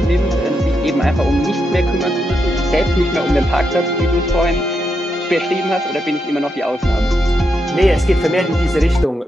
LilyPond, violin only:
\new Staff \with { instrumentName = "Violin" } { \time 4/4 \key f \minor \tempo 4 = 106 des''2 aes''8 aes''4 ees''8 | f''4. g''8 f''4 c''8 ees''8~ | ees''4 f''8 g''2 r8 | f''4 aes''8 g''8 f''4 f''8. r16 | }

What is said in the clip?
nimmt, ähm, sich eben einfach um nichts mehr kümmern zu müssen, selbst nicht mehr um den Parkplatz, so wie du es vorhin beschrieben hast, oder bin ich immer noch die Ausnahme? Nee, es geht vermehrt in diese Richtung,